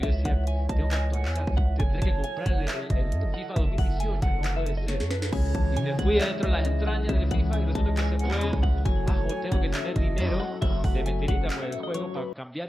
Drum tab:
CC |----------------|----------------|----------------|x---------------|
HH |x-x-x-x-x-x-x---|x-x-x-x-x-x-x---|x-o-x-x-x-x-x---|--x-x-x-x-x-x---|
CP |--------x--x----|--------x-------|--------x-------|--------x-------|
SD |----------------|----------------|------------oooo|----------------|
BD |o-o---o------oo-|o-o---o---o-----|o-o---o---------|o-o---o---o-----|

CC |----------------|----------------|----------------|
HH |x-x-x-x-x-x-x---|x-x-x-x-x-x-x---|x-o-x-x-x-x-x---|
CP |--------x--x----|--------x-------|--------x-------|
SD |----------------|----------------|----------------|
BD |o-o---o------oo-|o-o---o---o-----|o-o---o---------|